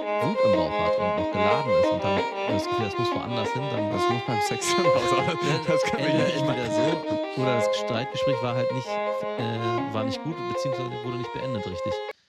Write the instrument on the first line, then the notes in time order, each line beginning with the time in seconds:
violin
0.05 G#3
0.21 A#4
0.37 C5
0.54 D#4
0.69 G#3
0.86 C5
1.01 G#3
1.18 D#4
1.35 G#3
1.51 A#4
1.68 C5
1.84 D#4
2.01 G3
2.18 A#4
2.35 G3
2.50 D#4
2.64 F4
2.80 G4
2.96 F4
3.12 C#4
3.28 G3
3.45 A#4
3.61 G3
3.77 D#4
3.94 F4
4.11 G4
4.29 G#4
4.46 G4
4.64 F4
4.84 C5
5.02 F4
5.19 G#4
5.35 F4
5.51 A#4
5.67 C5
5.83 G#4
6.00 D#4
6.18 C5
6.35 D#4
6.53 G#4
6.69 D#4
6.88 A#4
7.06 D#4
7.24 G4
7.40 G#3
7.61 C5
7.79 G#3
7.98 G#4
8.14 C5
8.33 A#4
8.51 C5
8.70 A#4
8.88 G#3
9.06 C5
9.23 G#3
9.41 G#4
9.59 F4
9.78 C#4
9.97 C4
10.15 A#3
10.34 F4
10.54 C5
10.73 F4
10.91 G#4
11.07 F4
11.24 A#4
11.41 C5
11.58 G#4
11.75 C5
11.92 G#4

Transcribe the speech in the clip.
Wut im Bauch hat und noch geladen ist und damit das Gefühl, das muss woanders hin, dann Das muss beim Sex dann raus. Dann Das können wir entweder, hier nicht entweder machen. so oder das Streitgespräch war halt nicht äh, war nicht gut beziehungsweise wurde nicht beendet richtig.